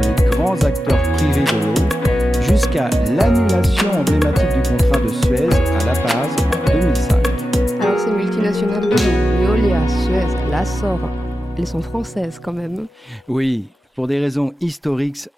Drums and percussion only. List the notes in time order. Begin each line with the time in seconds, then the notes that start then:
0.03 closed hi-hat, shaker
0.17 kick, shaker
0.32 cross-stick, shaker
0.46 shaker
0.61 kick, closed hi-hat, shaker
0.75 shaker
0.90 kick, shaker
1.04 shaker
1.18 closed hi-hat, shaker
1.33 shaker
1.47 clap, shaker
1.62 shaker
1.76 closed hi-hat, shaker
1.91 cross-stick, shaker
2.05 kick, shaker
2.20 shaker
2.34 closed hi-hat, shaker
2.48 kick, shaker
2.63 cross-stick, shaker
2.77 shaker
2.92 closed hi-hat, shaker
3.06 shaker
3.20 kick, shaker
3.35 shaker
3.49 closed hi-hat, shaker
3.64 kick, shaker
3.78 clap, shaker
3.93 shaker
4.07 closed hi-hat, shaker
4.22 cross-stick, shaker
4.36 kick, shaker
4.51 shaker
4.65 closed hi-hat, shaker
4.79 kick, shaker
4.94 cross-stick, shaker
5.08 shaker
5.23 kick, closed hi-hat, shaker
5.37 shaker
5.51 kick, shaker
5.66 shaker
5.80 closed hi-hat, shaker
5.95 shaker
6.09 clap, shaker
6.23 shaker
6.38 closed hi-hat, shaker
6.52 cross-stick, shaker
6.67 kick, shaker
6.81 shaker
6.95 closed hi-hat, shaker
7.10 kick, shaker
7.25 cross-stick, shaker
7.39 shaker
7.53 closed hi-hat, shaker
7.68 shaker
8.98 snare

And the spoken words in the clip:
les grands acteurs privés de l'eau, jusqu'à l'annulation emblématique du contrat de Suez à La Paz en 2005. Alors ces multinationales de l'eau, Veolia, Suez, Lassor, elles sont françaises quand même. Oui, pour des raisons historiques